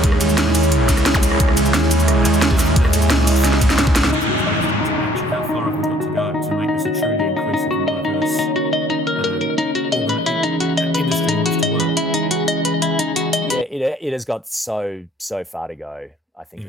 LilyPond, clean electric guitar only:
\new Staff \with { instrumentName = "Clean electric guitar" } { \time 4/4 \key ees \phrygian \tempo 4 = 176 r1 | r1 | r1 | ees'8 ges'8 ees''8 ees'8 ees'8 ees'8 ges'8 ees''8 |
ees'8 ees'8 ees'8 ges'8 ees''8 ees'8 ees'8 ees'8 | ges'8 ees''8 ees'8 ees'8 ees'8 ges'8 ees''8 ees'8 | ees'8 ees'8 ges'8 ees''8 ees'8 bes'8 bes'8 bes'8 | ees'8 ges'8 ees''8 ces''8 fes'8 ees'8 ges'8 ees''8 |
ces''8 fes'8 ees'8 ges'8 ees''8 ces''8 fes'8 ees'8 | ges'8 ees''8 ces''8 fes'8 ees'8 ges'8 ees''8 ces''8 | }